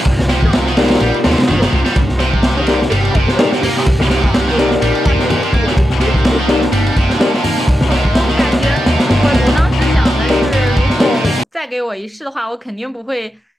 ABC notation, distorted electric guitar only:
X:1
M:4/4
L:1/16
Q:"Swing 16ths" 1/4=126
K:Cdor
V:1 name="Distorted electric guitar" clef=bass
z2 C,3 E, B,,2 G, z C, z E, E, C, G, | z2 C,3 E, C, z G,2 C,2 B,, C, B, B,, | z2 C,3 E, C, z G,2 C,2 B,, C, B, B,, | z2 C,3 E, C, z G,2 C,2 B,, C, B, B,, |
z2 C,3 E, C, z G,2 C,2 B,, C, B, B,, | z2 C,3 E, C, z G,2 C,2 B,, C, B, B,, |]